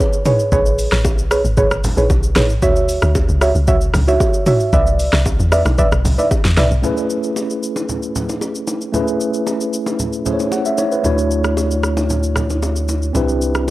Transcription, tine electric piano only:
6.82 8.89 A3 medium
6.82 8.90 C#4 medium
6.82 8.90 E4 medium
6.82 8.91 G#4 medium
6.82 8.91 B4 medium
8.92 10.22 A3 medium
8.92 10.23 C#4 medium
8.92 10.23 E4 medium
8.92 10.24 G#4 medium
8.92 10.24 B4 medium
10.25 11.02 A3 medium
10.25 11.04 C#4 soft
10.25 11.03 E4 soft
10.25 11.05 G#4 soft
10.25 10.33 C5 soft
10.33 10.56 C#5 medium
10.52 10.65 F#5 medium
10.66 10.78 E5 medium
10.78 10.91 C#5 medium
10.92 11.17 B4 medium
11.03 13.10 A3 medium
11.03 13.11 D4 medium
11.03 13.11 E4 medium
11.03 13.11 F#4 medium
11.03 13.12 C#5 medium
13.13 13.70 C4 medium
13.13 13.70 D4 medium
13.13 13.70 E4 medium
13.13 13.70 G4 medium
13.13 13.70 B4 medium

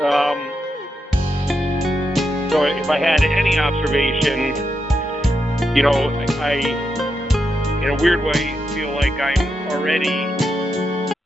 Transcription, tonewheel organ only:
1.13 3.17 C#4 soft
1.13 3.17 G#4 medium
1.13 3.17 G#5 soft
3.19 9.32 A#4 medium
3.19 5.23 D#5 soft
3.19 5.23 G#5 soft
3.19 5.23 D#6 medium
5.25 7.28 C#4 medium
5.25 7.29 F5 medium
5.25 9.32 C6 medium
7.31 9.34 D#5 medium
7.31 9.35 G#5 medium
9.36 11.14 A3 medium
9.36 11.14 C#5 medium
9.36 11.14 F#5 soft
9.36 11.14 C#6 medium

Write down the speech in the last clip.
Um, so if I had any observation, you know, I, I, in a weird way, feel like I'm already